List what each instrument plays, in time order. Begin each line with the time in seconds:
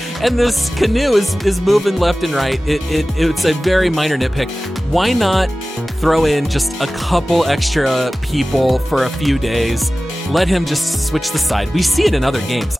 Already playing: analog polysynth E3 C#4 D#4 B4, analog synth lead B4, violin section B4 D#5 C#6
0.00 open hi-hat
0.16 analog synth bass C#2, clap, closed hi-hat
0.28 analog synth bass C#2, analog synth lead C#5, kick, clap, closed hi-hat
0.44 closed hi-hat
0.57 analog synth bass C#2, open hi-hat
0.72 analog synth bass C#2, closed hi-hat
0.84 analog polysynth E3 C#4 D#4 B4, analog synth lead A#4, kick, closed hi-hat
1.00 closed hi-hat
1.12 analog synth lead G#4, open hi-hat
1.27 analog synth bass F#2, closed hi-hat
1.41 analog synth lead F#4, kick, clap, closed hi-hat
1.56 closed hi-hat
1.68 analog synth bass C#3, open hi-hat
1.83 closed hi-hat
1.96 analog synth bass C#2, analog polysynth E3 C#4 D#4 B4, analog synth lead E4, kick, closed hi-hat
2.12 closed hi-hat
2.25 analog synth lead D#4, open hi-hat
2.40 analog synth bass C#2, clap, closed hi-hat
2.53 analog synth bass C#2, kick, clap, closed hi-hat
2.68 closed hi-hat
2.80 analog synth bass C#2, analog synth lead E4, open hi-hat
2.96 analog synth bass C#2, closed hi-hat
3.08 analog polysynth E3 C#4 D#4 B4, analog synth lead G#4, kick, closed hi-hat
3.24 closed hi-hat
3.37 analog synth bass F#2, open hi-hat
3.53 closed hi-hat
3.65 kick, clap, closed hi-hat
3.80 analog synth bass G#2, closed hi-hat
3.93 analog synth lead E4, violin section A#4 F#5 G#5, open hi-hat
4.08 analog synth lead F#4, closed hi-hat
4.20 analog synth bass F#2, analog polysynth F#3 A#3 E4 G#4, kick, closed hi-hat
4.36 closed hi-hat
4.49 open hi-hat
4.64 analog synth bass F#2, clap, closed hi-hat
4.77 analog synth bass F#2, analog synth lead A#4, kick, clap, closed hi-hat
4.92 closed hi-hat
5.05 analog synth bass F#2, open hi-hat
5.21 analog synth bass F#2, closed hi-hat
5.32 analog polysynth F#3 A#3 E4 G#4, analog synth lead G#4, kick, closed hi-hat
5.49 closed hi-hat
5.61 open hi-hat
5.77 analog synth bass A#2, closed hi-hat
5.89 analog synth lead F#4, kick, clap, closed hi-hat
6.05 closed hi-hat
6.17 analog synth bass F#1, violin section A#5, open hi-hat
6.33 closed hi-hat
6.45 analog synth bass F#2, analog polysynth F#3 A#3 E4 G#4, analog synth lead E4, kick, closed hi-hat
6.61 closed hi-hat
6.73 open hi-hat
6.88 analog synth bass F#2, clap, closed hi-hat
7.01 analog synth bass F#2, kick, clap, closed hi-hat
7.17 closed hi-hat
7.28 analog synth bass F#2, open hi-hat
7.45 analog synth bass F#2, closed hi-hat
7.57 analog polysynth F#3 A#3 E4 G#4, kick, closed hi-hat
7.73 closed hi-hat
7.86 open hi-hat
8.00 closed hi-hat
8.14 kick, clap, closed hi-hat
8.29 analog synth bass F#1, closed hi-hat
8.41 analog synth bass F#1, analog synth lead F#4, open hi-hat
8.57 analog synth bass F#2, analog synth lead A#4, closed hi-hat
8.69 analog synth bass C#2, analog polysynth E3 C#4 D#4 B4, analog synth lead B4, violin section B4 D#5 C#6, kick, closed hi-hat
8.85 closed hi-hat
8.97 open hi-hat
9.13 analog synth bass C#2, clap, closed hi-hat
9.19 analog synth lead D#5
9.25 analog synth bass C#2, analog synth lead C#5, kick, clap, closed hi-hat
9.42 closed hi-hat
9.54 analog synth bass C#2, open hi-hat
9.69 analog synth bass C#2, closed hi-hat
9.81 analog polysynth E3 C#4 B4 D#5, analog synth lead A#4, kick, closed hi-hat
9.97 closed hi-hat
10.09 analog synth lead G#4, open hi-hat
10.25 analog synth bass F#2, closed hi-hat
10.38 analog synth lead E4, kick, clap, closed hi-hat
10.52 closed hi-hat
10.66 analog synth bass C#3, open hi-hat
10.81 closed hi-hat
10.93 analog synth bass C#2, analog polysynth E3 C#4 D#4 B4, analog synth lead G#4, violin section B5, kick, closed hi-hat
11.08 closed hi-hat
11.22 analog synth lead G#4, open hi-hat
11.37 analog synth bass C#2, clap, closed hi-hat
11.50 analog synth bass C#2, kick, clap, closed hi-hat
11.65 closed hi-hat
11.78 analog synth bass C#2, analog synth lead F#4, open hi-hat
11.93 analog synth bass C#2, closed hi-hat
12.05 analog polysynth E3 C#4 D#4 B4, analog synth lead G#4, kick, closed hi-hat
12.22 closed hi-hat
12.34 analog synth bass F#2, open hi-hat
12.49 closed hi-hat
12.62 kick, clap, closed hi-hat